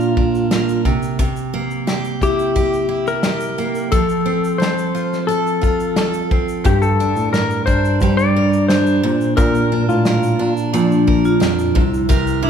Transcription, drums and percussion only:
0.00 shaker
0.17 kick
0.35 shaker
0.51 snare, shaker
0.69 shaker
0.85 kick, shaker
1.02 shaker
1.19 kick, shaker
1.36 shaker
1.71 shaker
1.88 snare, shaker
2.04 shaker
2.22 kick, shaker
2.39 shaker
2.56 kick, shaker
2.73 shaker
3.07 shaker
3.23 snare, shaker
3.40 shaker
3.58 shaker
3.75 shaker
3.92 kick, shaker
4.09 shaker
4.44 shaker
4.62 snare, shaker
4.78 shaker
4.96 shaker
5.13 snare, shaker
5.30 shaker
5.47 shaker
5.63 kick, shaker
5.80 shaker
5.96 snare, shaker
6.14 shaker
6.31 kick
6.49 shaker
6.65 kick, shaker
6.82 shaker
7.00 shaker
7.16 shaker
7.34 snare, shaker
7.50 shaker
7.68 kick, shaker
7.85 shaker
8.01 kick, shaker
8.19 shaker
8.53 shaker
8.70 snare, shaker
8.87 shaker
9.21 shaker
9.38 kick, shaker
9.55 shaker
9.90 shaker
10.05 snare, shaker
10.23 shaker
10.57 shaker
10.74 shaker
10.92 shaker
11.08 kick
11.25 shaker
11.41 snare, shaker
11.59 shaker
11.76 kick
11.94 shaker
12.10 kick, shaker
12.27 shaker

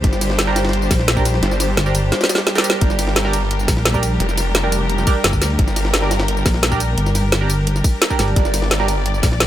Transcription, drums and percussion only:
0.04 kick, closed hi-hat
0.13 snare, tambourine
0.21 snare, closed hi-hat, ride, tambourine
0.30 snare
0.39 snare, closed hi-hat
0.47 snare
0.56 snare, closed hi-hat, ride, tambourine
0.65 snare, closed hi-hat
0.69 snare, closed hi-hat
0.73 closed hi-hat
0.82 tambourine
0.91 kick, snare, closed hi-hat, ride, tambourine
0.99 snare
1.08 snare, closed hi-hat
1.17 kick, tambourine
1.25 snare, closed hi-hat, ride, tambourine
1.34 snare
1.43 snare, closed hi-hat
1.51 snare, tambourine
1.60 snare, closed hi-hat, ride, tambourine
1.77 snare, closed hi-hat
1.86 tambourine
1.95 closed hi-hat, ride, tambourine
2.12 snare, closed hi-hat
2.21 snare, closed hi-hat, tambourine
2.24 snare
2.29 snare, closed hi-hat, ride, tambourine
2.35 snare
2.38 snare, closed hi-hat
2.47 snare, closed hi-hat
2.55 snare, closed hi-hat, tambourine
2.58 snare
2.64 closed hi-hat, ride, tambourine
2.70 snare, closed hi-hat
2.81 kick, closed hi-hat
2.90 snare, tambourine
2.99 snare, closed hi-hat, ride, tambourine
3.07 snare
3.16 snare, closed hi-hat
3.25 snare
3.33 closed hi-hat, ride, tambourine
3.51 closed hi-hat
3.59 tambourine
3.68 kick, snare, closed hi-hat, ride, tambourine
3.77 snare
3.85 snare, closed hi-hat
3.94 kick, tambourine
4.03 closed hi-hat, ride, tambourine
4.20 closed hi-hat
4.29 snare, tambourine
4.37 snare, closed hi-hat, ride, tambourine
4.55 snare, closed hi-hat
4.72 closed hi-hat, ride, tambourine
4.90 closed hi-hat
4.98 snare, tambourine
5.07 kick, closed hi-hat, ride, tambourine
5.24 snare, closed hi-hat
5.33 kick, tambourine
5.42 snare, closed hi-hat, ride, tambourine
5.50 closed hi-hat
5.59 kick, closed hi-hat
5.68 snare, tambourine
5.76 snare, closed hi-hat, ride, tambourine
5.85 snare
5.94 snare, closed hi-hat
6.02 snare
6.11 snare, closed hi-hat, ride, tambourine
6.20 snare, closed hi-hat
6.28 closed hi-hat
6.37 tambourine
6.46 kick, snare, closed hi-hat, ride, tambourine
6.54 snare
6.63 snare, closed hi-hat
6.72 kick, tambourine
6.80 closed hi-hat, ride, tambourine
6.98 closed hi-hat
7.06 snare, tambourine
7.15 snare, closed hi-hat, ride, tambourine
7.32 snare, closed hi-hat
7.50 closed hi-hat, ride, tambourine
7.67 closed hi-hat
7.76 snare, tambourine
7.84 kick, closed hi-hat, ride, tambourine
8.02 snare, closed hi-hat
8.10 kick, tambourine
8.19 snare, closed hi-hat, ride, tambourine
8.28 closed hi-hat
8.36 kick, closed hi-hat
8.45 snare, tambourine
8.54 snare, closed hi-hat, ride, tambourine
8.62 snare
8.71 snare, closed hi-hat
8.80 snare
8.88 closed hi-hat, ride, tambourine
9.06 closed hi-hat
9.14 tambourine
9.23 kick, snare, closed hi-hat, ride, tambourine
9.32 snare
9.40 snare, closed hi-hat

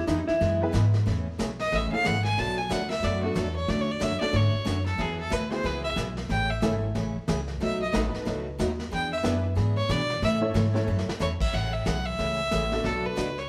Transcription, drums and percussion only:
0.08 snare, hi-hat pedal
0.28 snare
0.41 brush sweep, snare
0.74 snare, hi-hat pedal
0.94 snare
1.07 brush sweep, snare
1.39 snare, hi-hat pedal
1.59 snare
1.72 brush sweep, snare
2.05 snare, hi-hat pedal
2.25 snare
2.38 brush sweep, snare
2.70 snare, hi-hat pedal
2.90 snare
3.03 brush sweep, snare
3.36 snare, hi-hat pedal
3.68 brush sweep, snare
4.01 snare, hi-hat pedal
4.21 snare
4.33 brush sweep, snare
4.66 snare, hi-hat pedal
4.86 snare
4.99 brush sweep, snare
5.31 snare, hi-hat pedal
5.52 snare
5.64 brush sweep, snare
5.97 snare, hi-hat pedal
6.17 snare
6.30 brush sweep, snare
6.62 snare, hi-hat pedal
6.95 brush sweep, snare
7.28 snare, hi-hat pedal
7.48 snare
7.61 brush sweep, snare
7.94 snare, hi-hat pedal
8.14 snare
8.26 brush sweep, snare
8.59 snare, hi-hat pedal
8.80 snare
8.93 brush sweep, snare
9.24 snare, hi-hat pedal
9.57 brush sweep, snare
9.90 snare, hi-hat pedal
10.10 snare
10.22 brush sweep, snare
10.55 snare, hi-hat pedal
10.75 snare
10.99 snare
11.09 snare
11.20 snare, hi-hat pedal
11.41 kick, crash
11.53 brush sweep, snare
11.86 snare, hi-hat pedal
12.19 brush sweep, snare
12.51 snare, hi-hat pedal
12.72 snare
12.84 brush sweep, snare
13.17 snare, hi-hat pedal
13.38 snare

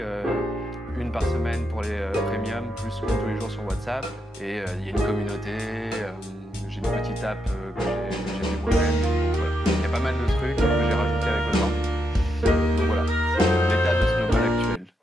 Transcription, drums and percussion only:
1.20 kick, closed hi-hat
1.53 closed hi-hat
1.83 closed hi-hat
2.14 cross-stick, closed hi-hat
2.45 closed hi-hat
2.77 closed hi-hat
3.08 kick, closed hi-hat
3.40 closed hi-hat
3.70 kick, closed hi-hat
4.02 cross-stick, closed hi-hat
4.34 closed hi-hat
4.67 closed hi-hat
4.97 kick, closed hi-hat
5.28 closed hi-hat
5.59 closed hi-hat
5.91 cross-stick, closed hi-hat
6.22 closed hi-hat
6.54 closed hi-hat
6.84 kick, closed hi-hat
7.16 closed hi-hat
7.46 kick, closed hi-hat
7.79 snare
8.10 snare
8.26 snare
8.42 snare
8.71 kick, crash
9.03 ride bell
9.34 ride bell
9.66 snare, ride bell
9.95 ride bell
10.28 kick, ride bell
10.58 kick, ride bell
10.91 ride bell
11.21 ride bell
11.53 snare, ride bell
11.84 ride bell
12.15 kick, ride bell
12.46 kick, ride bell
12.77 ride bell
13.07 ride bell
13.40 snare, ride bell
13.70 ride bell
14.01 kick, ride bell
14.32 kick, ride bell
14.63 ride bell

